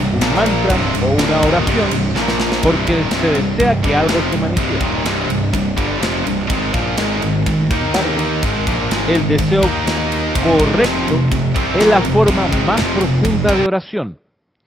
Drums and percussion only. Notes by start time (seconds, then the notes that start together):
0.21 snare, ride
0.35 snare
0.46 ride
0.70 kick, ride
0.95 ride
1.19 snare, ride
1.43 kick, ride
1.67 kick, ride
1.91 ride
2.16 snare
2.28 snare
2.40 snare
2.52 snare
2.63 kick, ride
2.87 kick, ride
3.11 snare, ride
3.35 ride
3.60 kick, ride
3.84 kick, ride
4.09 snare, ride
4.32 ride
4.57 kick, ride
4.81 kick, ride
5.06 snare, ride
5.30 ride
5.54 kick, ride
5.78 kick, ride
6.03 snare, ride
6.27 ride
6.50 kick, ride
6.74 kick, ride
6.97 snare, ride
7.22 ride
7.46 kick, ride
7.71 kick, ride
7.94 snare, ride
8.19 ride
8.43 kick, ride
8.67 kick, ride
8.91 snare, ride
9.15 ride
9.38 kick, ride
9.63 kick, ride
9.87 snare, ride
10.12 ride
10.35 kick, ride
10.60 kick, ride
10.84 snare, ride
11.08 ride
11.32 kick, ride
11.56 kick, ride
11.80 snare, ride
12.05 ride
12.28 kick, ride
12.53 kick, ride
12.77 snare, ride
13.01 ride
13.25 kick, ride
13.49 kick, ride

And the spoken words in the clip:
un mantra o una oración porque se desea que algo se manifieste. Sin embargo, el deseo correcto es la forma más profunda de oración.